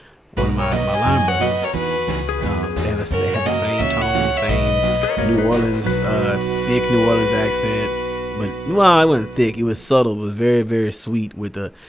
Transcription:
0.37 0.92 B1 medium
0.37 0.58 B2 medium
0.37 0.59 F#3 medium
0.37 0.59 A#3 medium
0.37 0.59 D#4 medium
0.37 0.47 F#4 medium
0.37 0.59 F#4 medium
0.37 0.47 B4 medium
0.37 brush sweep soft
0.37 kick soft
0.58 0.74 A#4 medium
0.58 0.74 C#5 medium
0.71 0.83 B2 medium
0.71 0.83 F#3 medium
0.71 0.83 A#3 medium
0.71 0.83 D#4 medium
0.71 0.83 F#4 medium
0.71 0.96 B4 medium
0.71 0.96 D#5 loud
0.71 snare medium
0.71 hi-hat pedal medium
0.93 1.30 D#5 medium
0.93 1.30 G#5 loud
0.93 snare soft
1.05 1.60 F#2 medium
1.05 1.27 B2 medium
1.05 1.27 F#3 medium
1.05 1.27 A#3 medium
1.05 1.27 D#4 medium
1.05 1.28 F#4 medium
1.05 brush sweep soft
1.05 kick soft
1.28 1.43 C#5 medium
1.28 1.43 F#5 loud
1.39 1.51 B2 medium
1.39 1.51 F#3 medium
1.39 1.51 A#3 medium
1.39 1.51 D#4 medium
1.39 1.52 F#4 medium
1.39 1.63 B4 medium
1.39 1.65 D#5 medium
1.39 snare medium
1.39 hi-hat pedal medium
1.61 1.73 A#4 medium
1.61 1.75 C#5 medium
1.61 snare soft
1.74 2.01 E2 medium
1.74 1.95 E3 medium
1.74 1.95 B3 medium
1.74 1.96 D#4 medium
1.74 2.38 F#4 medium
1.74 1.96 G#4 medium
1.74 2.39 B4 medium
1.74 brush sweep soft
1.74 kick soft
2.07 2.37 C#2 medium
2.07 2.19 E3 medium
2.07 2.19 B3 medium
2.07 2.20 D#4 medium
2.07 2.20 G#4 medium
2.07 snare medium
2.07 hi-hat pedal medium
2.29 2.41 G#4 medium
2.41 2.71 D#2 medium
2.41 2.63 E3 medium
2.41 2.64 B3 medium
2.41 2.64 D#4 medium
2.41 2.64 G#4 medium
2.41 2.63 B4 medium
2.41 brush sweep soft
2.41 kick soft
2.63 3.03 G#4 medium
2.76 3.05 E2 medium
2.76 2.88 E3 medium
2.76 2.88 B3 medium
2.76 2.88 D#4 medium
2.76 2.88 G#4 medium
2.76 snare medium
2.76 hi-hat pedal medium
2.98 snare soft
3.10 3.66 F#2 medium
3.10 3.32 C#3 medium
3.10 3.32 E3 medium
3.10 3.33 A#3 medium
3.10 3.33 C#4 medium
3.10 3.33 F#4 medium
3.10 3.36 F#4 medium
3.10 3.35 A#4 loud
3.10 brush sweep soft
3.10 kick soft
3.34 3.50 G#4 medium
3.34 3.47 C#5 medium
3.45 3.56 C#3 medium
3.45 3.56 E3 medium
3.45 3.57 A#3 medium
3.45 3.57 C#4 medium
3.45 3.57 F#4 medium
3.45 3.83 A#4 medium
3.45 3.80 D#5 medium
3.45 snare medium
3.45 hi-hat pedal medium
3.67 snare soft
3.78 4.34 C#2 medium
3.78 4.01 C#3 medium
3.78 4.01 E3 medium
3.78 4.01 A#3 medium
3.78 4.01 C#4 medium
3.78 4.01 F#4 medium
3.78 4.02 C#5 medium
3.78 4.03 E5 loud
3.78 brush sweep soft
3.78 kick soft
4.01 4.35 C#5 medium
4.01 4.38 F#5 loud
4.14 4.25 C#3 medium
4.14 4.25 E3 medium
4.14 4.26 A#3 medium
4.14 4.25 C#4 medium
4.14 4.26 F#4 medium
4.14 snare medium
4.14 hi-hat pedal medium
4.35 4.50 C#5 medium
4.35 4.51 E5 medium
4.35 snare soft
4.48 5.03 B1 loud
4.48 4.70 B2 medium
4.48 4.70 F#3 medium
4.48 4.70 A#3 medium
4.48 4.70 D#4 medium
4.48 4.70 F#4 medium
4.48 5.51 B4 medium
4.48 5.51 D#5 loud
4.48 brush sweep soft
4.48 kick soft
4.82 4.94 B2 medium
4.82 4.94 F#3 medium
4.82 4.94 A#3 medium
4.82 4.94 D#4 medium
4.82 4.94 F#4 medium
4.82 snare medium
4.82 hi-hat pedal medium
5.03 5.16 A#4 medium
5.03 5.16 C#5 medium
5.16 5.72 F#1 medium
5.16 5.38 B2 medium
5.16 5.38 F#3 medium
5.16 5.38 A#3 medium
5.16 5.38 D#4 medium
5.16 5.38 F#4 medium
5.16 5.37 A#4 medium
5.16 5.38 C#5 medium
5.16 brush sweep soft
5.16 kick soft
5.38 5.51 D#4 medium
5.38 5.50 B4 medium
5.51 5.62 B2 medium
5.51 5.62 F#3 medium
5.51 5.62 A#3 medium
5.51 5.63 D#4 medium
5.51 5.63 F#4 medium
5.51 5.78 B4 medium
5.51 snare medium
5.51 hi-hat pedal soft
5.73 snare soft
5.83 9.77 B1 medium
5.83 9.78 B2 medium
5.83 9.79 F#3 medium
5.83 9.81 D#4 medium
5.83 9.35 F#4 medium
5.83 9.81 F#4 medium
5.83 9.36 B4 loud

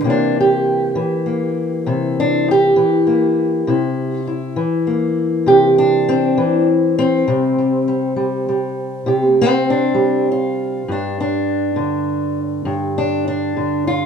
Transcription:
0.04 0.96 C3 medium
0.04 0.95 E3 soft
0.04 1.26 A#3 medium
0.10 0.39 D4 medium
0.40 2.19 G4 medium
0.95 2.75 E3 medium
1.26 3.06 A#3 soft
1.86 2.77 C3 medium
1.86 3.63 E4 medium
2.20 2.48 D4 medium
2.51 4.29 G4 loud
2.76 3.63 E3 medium
3.07 3.70 A#3 soft
3.67 4.57 C3 medium
3.67 4.26 E4 medium
4.27 7.23 E4 soft
4.56 6.36 E3 medium
4.87 6.07 A#3 soft
5.46 6.37 C3 medium
5.46 5.77 G4 medium
5.78 6.68 D4 loud
6.09 6.97 C4 medium
6.37 7.23 E3 medium
6.99 9.38 C4 loud
7.28 9.05 C3 medium
7.28 7.58 G3 medium
7.58 7.87 G3 soft
7.88 8.16 G3 soft
8.16 8.48 G3 medium
8.49 9.93 G3 soft
9.06 10.83 C3 medium
9.06 9.67 G4 soft
9.41 10.29 C4 loud
9.70 10.29 D4 medium
9.94 10.82 G3 medium
10.32 10.89 F4 medium
10.88 12.64 G2 medium
10.88 11.19 D4 medium
11.20 12.39 D4 medium
11.76 13.55 D3 medium
12.65 14.06 G2 medium
12.98 13.26 D4 medium
13.28 13.87 D4 medium
13.56 14.06 D3 medium
13.87 14.06 F4 medium

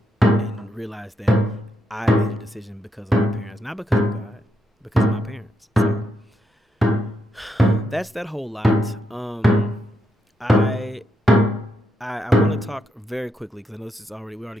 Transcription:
0.22 frame drum medium
1.28 frame drum medium
2.08 frame drum medium
3.12 frame drum medium
3.92 frame drum medium
4.96 frame drum medium
5.76 frame drum medium
6.81 frame drum soft
7.60 frame drum medium
8.65 frame drum medium
9.44 frame drum medium
10.50 frame drum medium
11.28 frame drum medium
12.32 frame drum medium
12.58 frame drum soft

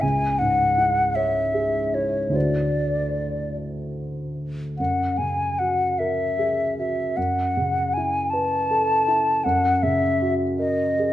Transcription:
0.01 2.30 C#2 soft
0.01 0.40 G#5 medium
0.39 1.01 G#2 soft
0.39 1.17 F#5 medium
0.78 1.39 E4 soft
1.15 1.79 C#5 soft
1.15 1.96 E5 medium
1.54 2.18 G#4 soft
1.94 2.30 E4 soft
1.94 2.37 C#5 soft
2.29 4.72 D2 soft
2.29 4.73 D4 soft
2.29 4.73 E4 soft
2.29 4.74 F#4 soft
2.29 4.74 C5 soft
2.36 3.57 D5 soft
4.78 7.13 F#2 soft
4.78 5.19 F#5 soft
5.18 5.83 C#3 soft
5.18 5.60 G#5 soft
5.59 6.23 F#4 soft
5.59 6.00 F#5 medium
5.99 6.62 A#4 soft
5.99 6.77 E5 soft
6.39 7.01 G#4 soft
6.78 7.18 F#4 soft
6.78 7.18 E5 soft
7.17 9.40 F#2 soft
7.17 7.95 F#5 medium
7.57 8.17 C#3 soft
7.94 8.56 E4 soft
7.94 8.32 G#5 medium
8.30 8.92 B4 soft
8.30 9.46 A5 medium
8.71 9.30 A4 soft
9.08 9.45 E4 soft
9.44 11.13 F#2 medium
9.44 9.84 F#5 medium
9.83 10.44 C#3 soft
9.83 10.35 E5 medium
10.22 10.83 F#4 soft
10.58 11.13 A#4 soft
10.58 11.13 D#5 medium
10.99 11.13 G#4 soft

